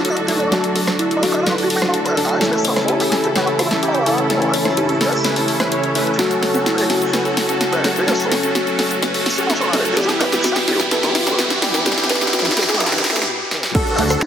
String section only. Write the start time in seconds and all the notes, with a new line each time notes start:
Already playing: D3 F#3 A3 F#4 A4
2.41 C#3 E3 E4
6.19 F#3 F#4
9.97 B2 E3 G3 E4 G4
11.86 D4
13.75 A2 D3 F#3 D4 F#4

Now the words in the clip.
o cara não tem o forma. menor. Mas o cara não tem o menor. Age dessa forma e não tem o menor poder de falar, porra. De, É. Assim. velho, veja só. Se Bolsonaro é Deus, o cara tem que ser ateu. Não, não, porra. Aí você larga, porra. Exatamente, é. É. Ah, isso tem